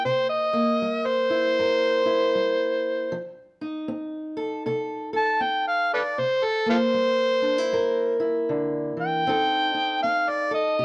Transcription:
Already playing: A#3
0.05 C3 C5
0.30 D#5
0.53 A#3
0.82 G3
1.06 C5
1.30 E4
1.59 G2 A#4
2.06 E4
2.35 G3
3.12 F3
3.61 D#4
3.88 C4
4.37 A4
4.66 C3 A4
5.13 A4 A5
5.40 C4 G5
5.68 F5
5.94 A4 B4 D5
6.18 C3 C5
6.45 A4
6.66 A#3 F4 A4 C5
6.94 G3
7.42 D4
7.58 E4
7.73 G2 A#4
8.20 E4
8.49 D3
8.97 E3
9.01 G5
9.27 F3 C4 D#4 A4
9.75 D#4
10.03 C4 F5
10.29 D5
10.51 A4 D#5
10.79 C3 G4

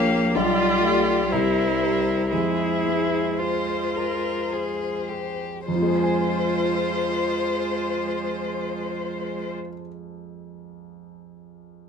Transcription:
Already playing: A#1 F3 A#3 F4 G4 C#5 F5
0.35 B1 G3 F4 G4 D5
0.82 A3 G4 D5
1.29 G3 E4 A#4 C5
1.33 C2
1.82 G4 C5
2.30 F2 G#3 E4 G#4 C5
2.86 G#3
3.39 F4 C5
3.96 G#4 A#4
4.52 G#4 C5
5.09 G4 G#4
5.66 F2 G#3 F4 C5
5.75 F3
5.82 G#3
5.88 G#4
5.96 C5
6.03 G#5

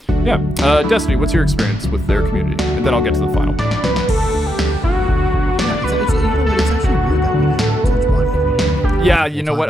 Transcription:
0.09 D2 F#3 A3 D4 F#4, kick
0.34 D2 F#3
0.59 D2 A3 D4 F#4, snare
0.84 D2 F#3 A3 D4 E4
1.08 D2 F#3, kick
1.34 D3 F#3, kick
1.59 A2, snare
1.84 C#2 F#3
2.09 D2 F#3 A3 D4 A4, kick
2.34 D2 F#3
2.59 D2 A3 D4 F#4, snare
2.84 D2 F#3 A3 D4 F#4
3.09 D2 F#3
3.34 D3 F#3 F#5, kick
3.59 A2 D5 B5, snare
3.71 snare
3.84 C#2 F#3 B4, snare
3.96 snare
4.09 D2 D3 A3 B3 A4 F#5, kick, crash
4.34 D2
4.46 G4
4.59 D2, snare
4.84 D2 F#4, kick
5.08 D2, kick
5.34 D3, kick
5.59 A2 D5, snare
5.84 C#2 B4
6.09 D2 A4, kick
6.34 D2
6.46 A4
6.59 D2, snare
6.84 D2 F#4, kick
7.09 D2
7.34 D3
7.59 A2 A4, snare
7.84 C#2 B4, kick
8.09 D2 D3 D4 G4 B4, kick
8.34 D2
8.59 D2, snare
8.84 D2 G4, kick
9.08 D2 G4, kick

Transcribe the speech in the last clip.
yeah, uh, Destiny, what's your experience with their community? And then I'll get to the final point. Yeah, it's, it's you know what? It's actually weird that we didn't touch upon community. uh, Yeah, the you know what?